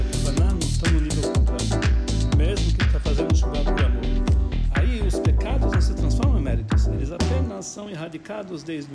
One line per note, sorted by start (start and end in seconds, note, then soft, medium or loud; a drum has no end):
0.00 0.34 G3 medium
0.00 0.34 B3 medium
0.00 0.35 D4 medium
0.00 0.35 F#4 loud
0.13 0.30 E1 medium
0.13 open hi-hat loud
0.13 tambourine medium
0.13 shaker medium
0.25 closed hi-hat medium
0.25 tambourine soft
0.25 shaker soft
0.37 0.55 E2 loud
0.37 0.52 G3 medium
0.37 0.53 B3 medium
0.37 0.53 D4 medium
0.37 0.53 F#4 medium
0.37 kick loud
0.37 closed hi-hat medium
0.37 shaker soft
0.50 closed hi-hat soft
0.61 0.79 E1 medium
0.61 open hi-hat loud
0.61 tambourine medium
0.61 shaker medium
0.74 closed hi-hat medium
0.74 tambourine soft
0.74 shaker soft
0.86 0.95 E2 loud
0.86 kick loud
0.86 clap loud
0.86 closed hi-hat medium
0.86 shaker soft
0.99 closed hi-hat soft
1.10 1.19 A1 loud
1.10 open hi-hat medium
1.10 tambourine medium
1.10 shaker medium
1.22 1.38 G3 medium
1.22 1.38 B3 medium
1.22 1.38 D4 medium
1.22 1.38 E4 medium
1.22 closed hi-hat medium
1.22 tambourine soft
1.22 shaker soft
1.35 1.44 A2 loud
1.35 kick loud
1.35 closed hi-hat medium
1.35 shaker soft
1.47 1.56 G3 medium
1.47 1.56 B3 medium
1.47 1.56 D4 medium
1.47 1.57 E4 loud
1.47 closed hi-hat soft
1.59 1.77 A1 medium
1.59 open hi-hat loud
1.59 tambourine loud
1.59 shaker medium
1.71 2.29 G3 medium
1.71 2.29 B3 medium
1.71 2.29 D4 medium
1.71 2.30 E4 loud
1.71 closed hi-hat medium
1.71 tambourine medium
1.71 shaker soft
1.84 1.93 A2 medium
1.84 kick loud
1.84 clap loud
1.84 closed hi-hat medium
1.84 shaker soft
2.08 2.26 A1 medium
2.08 open hi-hat medium
2.08 tambourine loud
2.08 shaker medium
2.20 closed hi-hat medium
2.20 tambourine medium
2.20 shaker soft
2.32 2.50 A2 loud
2.32 2.48 G3 medium
2.32 2.48 B3 medium
2.32 2.48 D4 medium
2.32 2.48 E4 medium
2.32 kick loud
2.32 closed hi-hat medium
2.32 shaker soft
2.45 closed hi-hat soft
2.57 2.74 A1 medium
2.57 open hi-hat loud
2.57 tambourine loud
2.57 shaker medium
2.69 closed hi-hat medium
2.69 tambourine medium
2.69 shaker soft
2.81 2.90 A2 loud
2.81 kick loud
2.81 clap loud
2.81 closed hi-hat medium
2.81 shaker soft
2.94 closed hi-hat soft
3.05 3.15 A1 loud
3.05 open hi-hat loud
3.05 tambourine medium
3.05 shaker medium
3.18 3.28 G3 medium
3.18 3.28 B3 medium
3.18 3.28 D4 medium
3.18 3.29 E4 medium
3.18 closed hi-hat medium
3.18 tambourine soft
3.18 shaker soft
3.30 3.39 E2 loud
3.30 kick loud
3.30 closed hi-hat medium
3.30 shaker soft
3.42 3.51 G3 medium
3.42 3.51 B3 medium
3.42 3.52 D4 medium
3.42 3.52 F#4 medium
3.42 closed hi-hat soft
3.54 3.72 E1 medium
3.54 open hi-hat loud
3.54 tambourine medium
3.54 shaker medium
3.66 4.24 G3 medium
3.66 4.24 B3 medium
3.66 4.25 D4 medium
3.66 4.25 F#4 loud
3.66 closed hi-hat soft
3.66 tambourine medium
3.66 shaker soft
3.79 3.88 E2 medium
3.79 kick loud
3.79 clap loud
3.79 closed hi-hat medium
4.03 4.21 E1 medium
4.03 open hi-hat loud
4.03 shaker medium
4.15 closed hi-hat medium
4.15 tambourine medium
4.15 shaker soft
4.27 4.45 E2 loud
4.27 4.43 G3 medium
4.27 4.43 B3 medium
4.27 4.43 D4 medium
4.27 4.43 F#4 medium
4.27 kick loud
4.27 closed hi-hat medium
4.27 shaker soft
4.40 closed hi-hat soft
4.52 4.70 E1 loud
4.52 open hi-hat loud
4.52 shaker medium
4.64 closed hi-hat medium
4.64 tambourine medium
4.64 shaker soft
4.76 4.85 E2 loud
4.76 kick loud
4.76 clap loud
4.76 closed hi-hat medium
4.89 closed hi-hat soft
5.01 5.10 A1 loud
5.01 open hi-hat loud
5.01 tambourine medium
5.01 shaker medium
5.13 5.28 G3 medium
5.13 5.28 B3 medium
5.13 5.28 D4 medium
5.13 5.28 E4 medium
5.13 closed hi-hat soft
5.13 tambourine medium
5.13 shaker soft
5.25 5.34 A2 loud
5.25 kick loud
5.37 5.46 G3 medium
5.37 5.47 B3 medium
5.37 5.47 D4 medium
5.37 5.47 E4 medium
5.37 closed hi-hat soft
5.49 5.67 A1 medium
5.49 open hi-hat loud
5.49 tambourine medium
5.49 shaker medium
5.61 6.19 G3 medium
5.61 6.20 B3 medium
5.61 6.20 D4 medium
5.61 6.20 E4 loud
5.61 closed hi-hat medium
5.61 shaker soft
5.74 5.83 A2 medium
5.74 kick loud
5.74 clap loud
5.98 6.16 A1 medium
5.98 open hi-hat loud
5.98 tambourine medium
5.98 shaker medium
6.11 closed hi-hat soft
6.11 tambourine soft
6.11 shaker soft
6.22 6.40 A2 loud
6.22 6.38 G3 medium
6.22 6.38 B3 medium
6.22 6.38 E4 medium
6.22 kick loud
6.47 6.56 A1 loud
6.47 open hi-hat loud
6.47 tambourine loud
6.47 shaker medium
6.60 6.69 A2 soft
6.60 closed hi-hat soft
6.60 tambourine medium
6.60 shaker soft
6.71 6.97 A2 loud
6.71 kick loud
6.71 clap loud
6.84 6.93 G3 medium
6.84 6.93 B3 medium
6.84 6.93 D4 medium
6.84 6.93 E4 medium
6.96 7.05 A1 medium
6.96 open hi-hat loud
6.96 tambourine medium
6.96 shaker medium
7.08 closed hi-hat medium
7.08 shaker soft
7.19 7.43 E2 medium
7.19 7.38 G3 medium
7.19 7.38 B3 medium
7.19 7.39 D4 medium
7.19 7.39 F#4 medium
7.19 snare loud